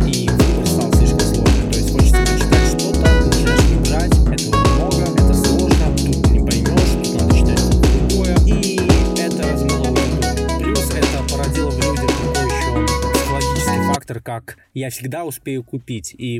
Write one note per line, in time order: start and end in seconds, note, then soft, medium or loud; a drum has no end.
0.00 0.36 F#3 medium
0.00 0.37 B3 medium
0.00 0.37 D#4 medium
0.00 0.37 E4 medium
0.00 0.37 G#4 medium
0.00 tambourine soft
0.00 high conga loud
0.00 cabasa soft
0.13 open hi-hat loud
0.13 tambourine medium
0.13 cabasa medium
0.27 0.38 B1 medium
0.27 cross-stick medium
0.27 closed hi-hat medium
0.27 tambourine soft
0.27 low conga medium
0.27 cabasa soft
0.39 0.90 F#3 medium
0.39 0.90 B3 medium
0.39 0.90 D#4 medium
0.39 0.90 E4 medium
0.39 0.90 G#4 medium
0.39 kick loud
0.39 snare loud
0.39 closed hi-hat soft
0.39 tambourine soft
0.39 cabasa soft
0.53 cabasa soft
0.65 0.79 E2 medium
0.65 open hi-hat loud
0.65 tambourine medium
0.65 cabasa medium
0.80 closed hi-hat medium
0.80 tambourine soft
0.80 high conga medium
0.80 cabasa soft
0.92 1.16 C#2 loud
0.92 2.49 E3 medium
0.92 2.49 B3 medium
0.92 2.49 C#4 medium
0.92 2.50 D#4 medium
0.92 2.50 G#4 medium
0.92 kick loud
0.92 closed hi-hat soft
0.92 tambourine soft
0.92 cabasa medium
1.07 tambourine soft
1.07 high conga medium
1.07 cabasa soft
1.19 1.57 G#1 medium
1.19 cross-stick medium
1.19 open hi-hat loud
1.19 tambourine medium
1.19 low conga medium
1.19 cabasa medium
1.34 closed hi-hat medium
1.34 tambourine soft
1.34 cabasa soft
1.45 kick loud
1.45 snare loud
1.45 closed hi-hat soft
1.45 tambourine soft
1.45 cabasa soft
1.61 1.96 G#1 medium
1.61 high conga medium
1.61 cabasa soft
1.72 open hi-hat medium
1.72 tambourine medium
1.72 cabasa medium
1.87 closed hi-hat medium
1.87 tambourine soft
1.87 cabasa soft
1.99 2.63 G#1 medium
1.99 kick loud
1.99 closed hi-hat medium
1.99 tambourine soft
1.99 cabasa soft
2.14 2.21 F#4 medium
2.14 cabasa soft
2.25 2.35 F#4 medium
2.25 open hi-hat loud
2.25 tambourine medium
2.25 high conga medium
2.25 cabasa medium
2.40 cross-stick medium
2.40 closed hi-hat medium
2.40 tambourine soft
2.40 low conga medium
2.40 cabasa soft
2.51 3.02 E3 medium
2.51 3.03 B3 medium
2.51 3.03 C#4 medium
2.51 3.03 D#4 medium
2.51 2.66 F#4 medium
2.51 3.03 G#4 medium
2.51 kick loud
2.51 snare loud
2.51 closed hi-hat soft
2.51 tambourine soft
2.51 cabasa soft
2.67 high conga medium
2.67 cabasa soft
2.79 open hi-hat medium
2.79 tambourine medium
2.79 cabasa medium
2.93 3.29 C#2 medium
2.93 closed hi-hat medium
2.93 tambourine soft
2.93 cabasa soft
3.04 4.61 E3 medium
3.04 4.62 B3 medium
3.04 4.62 C#4 medium
3.04 4.62 D#4 medium
3.04 4.62 G#4 medium
3.04 3.19 B4 medium
3.04 kick loud
3.04 closed hi-hat medium
3.04 tambourine soft
3.04 cabasa medium
3.19 tambourine soft
3.19 high conga medium
3.19 cabasa soft
3.32 3.70 G#1 medium
3.32 cross-stick medium
3.32 open hi-hat loud
3.32 tambourine medium
3.32 low conga medium
3.32 cabasa medium
3.46 3.58 B4 medium
3.46 closed hi-hat medium
3.46 tambourine soft
3.46 cabasa soft
3.58 kick loud
3.58 snare loud
3.58 closed hi-hat soft
3.58 tambourine soft
3.58 cabasa medium
3.73 4.09 G#1 medium
3.73 high conga medium
3.73 cabasa soft
3.85 open hi-hat medium
3.85 tambourine medium
3.85 cabasa medium
4.00 closed hi-hat medium
4.00 tambourine soft
4.00 cabasa soft
4.11 4.24 C#2 medium
4.11 kick loud
4.11 closed hi-hat medium
4.11 tambourine soft
4.11 cabasa soft
4.26 high conga medium
4.26 cabasa soft
4.38 open hi-hat loud
4.38 tambourine medium
4.38 cabasa medium
4.52 4.63 G#1 medium
4.52 4.61 C#5 medium
4.52 cross-stick medium
4.52 closed hi-hat medium
4.52 tambourine soft
4.52 low conga medium
4.52 cabasa soft
4.64 5.15 E3 medium
4.64 5.15 B3 medium
4.64 5.15 C#4 medium
4.64 5.15 D#4 medium
4.64 5.15 G#4 medium
4.64 4.74 C#5 medium
4.64 kick loud
4.64 snare loud
4.64 closed hi-hat soft
4.64 tambourine soft
4.64 cabasa soft
4.79 cabasa soft
4.91 5.04 C#2 medium
4.91 open hi-hat medium
4.91 tambourine medium
4.91 cabasa medium
5.06 closed hi-hat medium
5.06 tambourine soft
5.06 high conga medium
5.06 cabasa soft
5.17 5.41 F#2 loud
5.17 6.74 F#3 medium
5.17 6.74 A3 medium
5.17 6.75 C#4 medium
5.17 6.75 E4 medium
5.17 6.75 G#4 medium
5.17 kick loud
5.17 closed hi-hat medium
5.17 tambourine soft
5.17 cabasa medium
5.33 tambourine soft
5.33 high conga medium
5.33 cabasa soft
5.44 5.82 C#2 medium
5.44 cross-stick medium
5.44 open hi-hat loud
5.44 tambourine medium
5.44 low conga medium
5.44 cabasa medium
5.59 closed hi-hat medium
5.59 tambourine soft
5.59 cabasa soft
5.70 kick loud
5.70 snare loud
5.70 closed hi-hat medium
5.70 tambourine soft
5.70 cabasa medium
5.86 6.21 C#2 medium
5.86 high conga medium
5.86 cabasa soft
5.97 open hi-hat medium
5.97 tambourine medium
5.97 cabasa medium
6.12 closed hi-hat medium
6.12 tambourine soft
6.12 cabasa soft
6.24 6.88 C#2 medium
6.24 kick loud
6.24 closed hi-hat medium
6.24 tambourine soft
6.24 cabasa soft
6.38 cabasa soft
6.50 open hi-hat loud
6.50 tambourine medium
6.50 high conga medium
6.50 cabasa loud
6.65 cross-stick medium
6.65 closed hi-hat medium
6.65 tambourine soft
6.65 low conga medium
6.65 cabasa soft
6.77 7.27 F#3 medium
6.77 7.27 B3 medium
6.77 7.28 D#4 medium
6.77 7.28 E4 medium
6.77 7.28 G#4 medium
6.77 kick loud
6.77 snare loud
6.77 closed hi-hat medium
6.77 tambourine soft
6.77 cabasa medium
6.91 high conga medium
6.91 cabasa soft
7.04 open hi-hat medium
7.04 tambourine medium
7.04 cabasa loud
7.18 7.54 E2 medium
7.18 closed hi-hat medium
7.18 tambourine soft
7.18 cabasa soft
7.29 8.86 F#3 medium
7.29 8.87 B3 medium
7.29 8.87 D#4 medium
7.29 8.87 E4 medium
7.29 8.87 G#4 medium
7.29 kick loud
7.29 closed hi-hat medium
7.29 tambourine soft
7.29 cabasa medium
7.44 tambourine soft
7.44 high conga medium
7.44 cabasa soft
7.56 7.95 B1 medium
7.56 cross-stick medium
7.56 open hi-hat loud
7.56 tambourine medium
7.56 low conga medium
7.56 cabasa medium
7.71 kick medium
7.71 closed hi-hat medium
7.71 tambourine soft
7.71 cabasa soft
7.83 kick loud
7.83 snare loud
7.83 closed hi-hat medium
7.83 tambourine soft
7.83 cabasa medium
7.97 8.33 B1 medium
7.97 high conga medium
7.97 cabasa soft
8.10 open hi-hat medium
8.10 tambourine medium
8.10 cabasa loud
8.25 closed hi-hat medium
8.25 tambourine soft
8.25 cabasa soft
8.36 kick loud
8.36 closed hi-hat medium
8.36 tambourine soft
8.36 cabasa soft
8.51 high conga medium
8.51 cabasa soft
8.63 open hi-hat loud
8.63 tambourine medium
8.63 cabasa loud
8.78 8.87 E2 soft
8.78 cross-stick medium
8.78 closed hi-hat medium
8.78 tambourine soft
8.78 low conga medium
8.78 cabasa soft
8.89 9.02 E2 medium
8.89 9.39 F#3 medium
8.89 9.39 B3 medium
8.89 9.40 D#4 medium
8.89 9.40 E4 medium
8.89 9.40 G#4 medium
8.89 kick loud
8.89 snare loud
8.89 closed hi-hat medium
8.89 tambourine soft
8.89 cabasa medium
9.05 tambourine soft
9.05 cabasa soft
9.16 open hi-hat medium
9.16 tambourine medium
9.16 cabasa medium
9.31 closed hi-hat medium
9.31 tambourine soft
9.31 high conga medium
9.31 cabasa soft
9.41 13.65 C#2 medium
9.41 13.64 E3 medium
9.41 13.64 B3 medium
9.41 13.64 C#4 medium
9.41 9.50 C#4 medium
9.41 13.65 G#4 medium
9.41 13.97 B4 medium
9.41 13.65 D#5 medium
9.41 13.97 B5 medium
9.41 closed hi-hat soft
9.41 tambourine soft
9.41 cabasa soft
9.58 tambourine soft
9.58 cabasa soft
9.69 9.76 C#5 medium
9.69 open hi-hat medium
9.69 tambourine medium
9.69 low conga medium
9.69 cabasa medium
9.84 9.88 B3 medium
9.84 closed hi-hat medium
9.84 tambourine soft
9.84 cabasa soft
9.96 10.03 C#5 medium
9.96 snare loud
9.96 closed hi-hat soft
9.96 tambourine soft
9.96 cabasa soft
10.10 tambourine soft
10.10 high conga medium
10.10 cabasa soft
10.22 10.30 F#4 medium
10.22 open hi-hat medium
10.22 tambourine medium
10.22 cabasa medium
10.37 10.46 G#4 medium
10.37 closed hi-hat medium
10.37 tambourine soft
10.37 cabasa soft
10.48 10.56 E4 medium
10.48 closed hi-hat medium
10.48 tambourine soft
10.48 cabasa soft
10.64 10.72 D#4 medium
10.64 cabasa soft
10.75 10.83 C#5 medium
10.75 open hi-hat medium
10.75 tambourine medium
10.75 high conga medium
10.75 cabasa medium
10.90 closed hi-hat medium
10.90 tambourine soft
10.90 low conga medium
10.90 cabasa soft
11.02 11.09 C#5 medium
11.02 snare loud
11.02 closed hi-hat soft
11.02 tambourine soft
11.02 cabasa soft
11.17 cabasa soft
11.29 open hi-hat medium
11.29 tambourine medium
11.29 cabasa medium
11.43 closed hi-hat medium
11.43 tambourine soft
11.43 high conga medium
11.43 cabasa soft
11.55 11.62 C#4 medium
11.55 closed hi-hat soft
11.55 tambourine soft
11.55 cabasa soft
11.69 tambourine soft
11.69 cabasa soft
11.80 11.89 C#5 medium
11.80 open hi-hat loud
11.80 tambourine medium
11.80 low conga medium
11.80 cabasa medium
11.95 12.00 B3 medium
11.95 closed hi-hat medium
11.95 tambourine soft
11.95 cabasa soft
12.08 12.16 C#5 medium
12.08 snare loud
12.08 closed hi-hat soft
12.08 tambourine soft
12.08 cabasa soft
12.22 tambourine soft
12.22 high conga medium
12.22 cabasa soft
12.35 12.42 F#4 medium
12.35 open hi-hat medium
12.35 tambourine medium
12.35 cabasa medium
12.49 12.58 G#4 medium
12.49 closed hi-hat medium
12.49 tambourine soft
12.49 cabasa soft
12.61 12.69 E4 medium
12.61 closed hi-hat medium
12.61 tambourine soft
12.61 cabasa soft
12.76 12.85 D#4 medium
12.76 cabasa soft
12.87 12.95 C#5 medium
12.87 open hi-hat loud
12.87 tambourine medium
12.87 high conga medium
12.87 cabasa medium
13.02 closed hi-hat medium
13.02 tambourine soft
13.02 low conga medium
13.02 cabasa soft
13.14 13.22 C#5 medium
13.14 snare loud
13.14 closed hi-hat soft
13.14 tambourine soft
13.14 cabasa soft
13.29 cabasa soft
13.40 open hi-hat medium
13.40 tambourine medium
13.40 cabasa medium
13.55 closed hi-hat medium
13.55 tambourine soft
13.55 high conga medium
13.55 cabasa soft
13.66 13.97 F#2 medium
13.66 13.97 F#3 medium
13.66 13.97 A3 medium
13.66 13.97 C#4 medium
13.66 13.97 E4 medium
13.66 13.75 F#4 medium
13.66 13.97 G#5 medium
13.66 closed hi-hat soft
13.66 tambourine soft
13.66 cabasa soft
13.81 tambourine soft
13.81 cabasa soft
13.93 low conga medium
13.93 cabasa medium